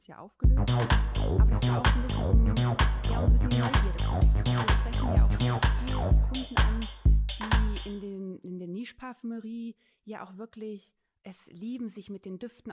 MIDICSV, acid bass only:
0, 0, Header, 1, 2, 480
1, 0, Start_track
1, 0, Key_signature, 5, "minor"
1, 0, Tempo, 472441
1, 448, Time_signature, 4, 2, 24, 8
1, 10208, End_track
2, 0, Start_track
2, 0, Title_t, "Acid bass"
2, 0, Program_c, 0, 38
2, 581, Note_on_c, 0, 44, 76
2, 640, Note_off_c, 0, 44, 0
2, 688, Note_on_c, 0, 47, 96
2, 821, Note_on_c, 0, 44, 70
2, 836, Note_off_c, 0, 47, 0
2, 857, Note_off_c, 0, 44, 0
2, 928, Note_on_c, 0, 44, 79
2, 972, Note_off_c, 0, 44, 0
2, 1169, Note_on_c, 0, 32, 72
2, 1302, Note_on_c, 0, 44, 73
2, 1317, Note_off_c, 0, 32, 0
2, 1390, Note_off_c, 0, 44, 0
2, 1541, Note_on_c, 0, 44, 75
2, 1600, Note_off_c, 0, 44, 0
2, 1648, Note_on_c, 0, 47, 100
2, 1781, Note_on_c, 0, 44, 73
2, 1796, Note_off_c, 0, 47, 0
2, 1817, Note_off_c, 0, 44, 0
2, 1889, Note_on_c, 0, 44, 83
2, 1932, Note_off_c, 0, 44, 0
2, 2128, Note_on_c, 0, 32, 79
2, 2262, Note_on_c, 0, 44, 75
2, 2277, Note_off_c, 0, 32, 0
2, 2350, Note_off_c, 0, 44, 0
2, 2501, Note_on_c, 0, 44, 76
2, 2560, Note_off_c, 0, 44, 0
2, 2608, Note_on_c, 0, 47, 99
2, 2740, Note_on_c, 0, 44, 74
2, 2756, Note_off_c, 0, 47, 0
2, 2776, Note_off_c, 0, 44, 0
2, 2847, Note_on_c, 0, 44, 80
2, 2892, Note_off_c, 0, 44, 0
2, 3087, Note_on_c, 0, 32, 79
2, 3221, Note_on_c, 0, 44, 76
2, 3236, Note_off_c, 0, 32, 0
2, 3309, Note_off_c, 0, 44, 0
2, 3461, Note_on_c, 0, 44, 74
2, 3520, Note_off_c, 0, 44, 0
2, 3568, Note_on_c, 0, 47, 104
2, 3702, Note_on_c, 0, 44, 72
2, 3717, Note_off_c, 0, 47, 0
2, 3737, Note_off_c, 0, 44, 0
2, 3809, Note_on_c, 0, 44, 84
2, 3852, Note_off_c, 0, 44, 0
2, 4049, Note_on_c, 0, 32, 79
2, 4181, Note_on_c, 0, 44, 76
2, 4197, Note_off_c, 0, 32, 0
2, 4270, Note_off_c, 0, 44, 0
2, 4422, Note_on_c, 0, 44, 73
2, 4480, Note_off_c, 0, 44, 0
2, 4528, Note_on_c, 0, 47, 101
2, 4662, Note_on_c, 0, 44, 74
2, 4677, Note_off_c, 0, 47, 0
2, 4697, Note_off_c, 0, 44, 0
2, 4769, Note_on_c, 0, 44, 79
2, 4812, Note_off_c, 0, 44, 0
2, 5008, Note_on_c, 0, 32, 75
2, 5142, Note_on_c, 0, 44, 73
2, 5157, Note_off_c, 0, 32, 0
2, 5230, Note_off_c, 0, 44, 0
2, 5382, Note_on_c, 0, 44, 74
2, 5441, Note_off_c, 0, 44, 0
2, 5489, Note_on_c, 0, 47, 101
2, 5623, Note_on_c, 0, 44, 73
2, 5638, Note_off_c, 0, 47, 0
2, 5657, Note_off_c, 0, 44, 0
2, 5729, Note_on_c, 0, 44, 82
2, 5772, Note_off_c, 0, 44, 0
2, 5969, Note_on_c, 0, 32, 76
2, 6101, Note_on_c, 0, 44, 80
2, 6117, Note_off_c, 0, 32, 0
2, 6190, Note_off_c, 0, 44, 0
2, 10208, End_track
0, 0, End_of_file